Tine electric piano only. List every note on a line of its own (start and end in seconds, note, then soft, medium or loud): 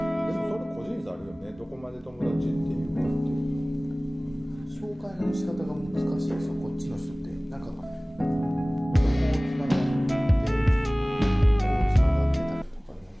0.00 1.18 E3 medium
0.00 1.19 G#3 medium
0.00 1.19 B3 medium
0.00 1.20 C#4 medium
0.00 1.20 G#4 medium
2.20 2.28 D#3 medium
2.20 2.84 G#3 medium
2.20 2.85 B3 medium
2.20 2.85 C#4 medium
2.20 2.85 G#4 medium
2.26 2.87 E3 medium
2.95 4.19 D#3 medium
2.95 4.19 A3 medium
2.95 4.20 B3 medium
2.95 4.20 C#4 medium
2.95 3.04 F#4 medium
3.04 4.24 G#4 medium
5.19 5.83 F#3 medium
5.19 5.84 G#3 medium
5.19 5.28 A3 medium
5.19 5.84 D#4 medium
5.19 5.85 G#4 medium
5.27 5.87 C4 medium
5.94 7.19 E3 medium
5.94 7.19 G#3 medium
5.94 7.19 B3 medium
5.94 7.20 C#4 medium
5.94 7.20 G#4 medium
7.83 8.18 E5 medium
8.19 8.83 E3 medium
8.19 8.83 G#3 medium
8.19 8.84 B3 medium
8.19 8.84 C#4 medium
8.19 8.85 G#4 medium
8.19 8.41 F#5 medium
8.43 8.57 G#5 medium
8.58 8.93 G#5 medium
8.93 9.58 D#3 medium
8.93 9.58 A3 medium
8.93 9.58 B3 medium
8.93 9.59 C#4 medium
8.93 9.59 G#4 loud
9.68 10.93 C#3 medium
9.68 10.94 A3 medium
9.68 10.94 B3 medium
9.68 10.94 C#4 medium
9.68 10.95 F#4 medium
11.19 11.83 F#3 medium
11.19 11.84 G#3 medium
11.19 11.84 C4 medium
11.19 11.84 D#4 medium
11.19 11.85 G#4 medium
11.94 12.58 E3 medium
11.94 12.59 G#3 medium
11.94 12.59 B3 medium
11.94 12.60 C#4 medium
11.94 12.04 F#4 medium
12.04 12.62 G#4 medium